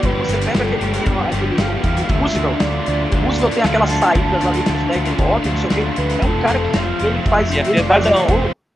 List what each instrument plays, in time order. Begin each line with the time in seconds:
0.03 picked electric bass G1, overdriven electric guitar G2 D3 F3 G3 B3 G4, soft synth lead B4, kick, closed hi-hat
0.29 picked electric bass G1, overdriven electric guitar F3 G3 B3 G4, closed hi-hat
0.41 closed hi-hat
0.54 picked electric bass G1, overdriven electric guitar F3 G3 B3 G4, soft synth lead A4, snare, closed hi-hat
0.80 picked electric bass G1, overdriven electric guitar F3 G3 B3 G4, closed hi-hat
0.94 closed hi-hat
1.06 picked electric bass G1, overdriven electric guitar G2 D3 F3 G3 B3 G4, kick, closed hi-hat
1.32 picked electric bass G1, overdriven electric guitar F3 G3 B3 G4, closed hi-hat
1.57 picked electric bass G1, overdriven electric guitar F3 G3 B3 G4, soft synth lead F5, snare, closed hi-hat
1.83 picked electric bass E2, overdriven electric guitar F3 G3 B3 G4, kick, closed hi-hat
1.97 closed hi-hat
2.09 picked electric bass D2, overdriven electric guitar D3 A3 D4 F4, soft synth lead E5, kick, closed hi-hat
2.35 picked electric bass D2, overdriven electric guitar A3 D4 F4, closed hi-hat
2.59 picked electric bass D2, overdriven electric guitar D3 A3 D4, soft synth lead D5, snare, closed hi-hat
2.64 overdriven electric guitar F4
2.86 picked electric bass D2, overdriven electric guitar A3 D4 F4, closed hi-hat
3.09 picked electric bass D2, overdriven electric guitar D3 A3, soft synth lead D5, kick, closed hi-hat
3.14 overdriven electric guitar D4 F4
3.37 overdriven electric guitar A3 D4 F4, closed hi-hat
3.51 closed hi-hat
3.61 picked electric bass D2, overdriven electric guitar D3 A3, soft synth lead F5, snare, closed hi-hat
3.66 overdriven electric guitar D4 F4
3.87 overdriven electric guitar D4 F4, soft synth lead A5, snare, closed hi-hat
3.92 overdriven electric guitar A3
4.01 closed hi-hat
4.15 picked electric bass D2, overdriven electric guitar D3 A3 D4 F4, kick, closed hi-hat
4.41 picked electric bass D2, overdriven electric guitar A3 D4 F4, closed hi-hat
4.54 closed hi-hat
4.66 picked electric bass D2, overdriven electric guitar D3 A3 D4, snare, closed hi-hat
4.70 overdriven electric guitar F4
4.93 picked electric bass D2, overdriven electric guitar A3 D4 F4, closed hi-hat
5.05 closed hi-hat
5.18 picked electric bass D2, overdriven electric guitar D3 A3 D4 F4, kick, closed hi-hat
5.44 picked electric bass D2, overdriven electric guitar A3 D4 F4, closed hi-hat
5.70 picked electric bass D2, overdriven electric guitar D3 A3 D4 F4, snare, closed hi-hat
5.96 picked electric bass D2, overdriven electric guitar A3 D4 F4, soft synth lead B4, closed hi-hat
6.10 closed hi-hat
6.21 picked electric bass F1, overdriven electric guitar F2 C3 F3 A3 C4 F4, soft synth lead A4, kick, closed hi-hat
6.47 picked electric bass F1, overdriven electric guitar F3 A3 C4 F4, closed hi-hat
6.73 picked electric bass F1, overdriven electric guitar F3 A3 C4 F4, soft synth lead F5, snare, closed hi-hat
6.99 picked electric bass F1, overdriven electric guitar F3 A3 C4 F4, closed hi-hat
7.25 picked electric bass F1, overdriven electric guitar F2 C3 F3 A3 C4 F4, soft synth lead E5, kick, closed hi-hat
7.51 overdriven electric guitar F3 A3 C4 F4, closed hi-hat
7.64 closed hi-hat
7.77 picked electric bass F1, overdriven electric guitar F3 A3 C4 F4, soft synth lead D5, snare, closed hi-hat
8.03 overdriven electric guitar F3 A3 C4 F4, snare, closed hi-hat
8.16 closed hi-hat
8.28 picked electric bass F1, overdriven electric guitar F2 C3 F3 A3 C4 F4, soft synth lead C5, kick, closed hi-hat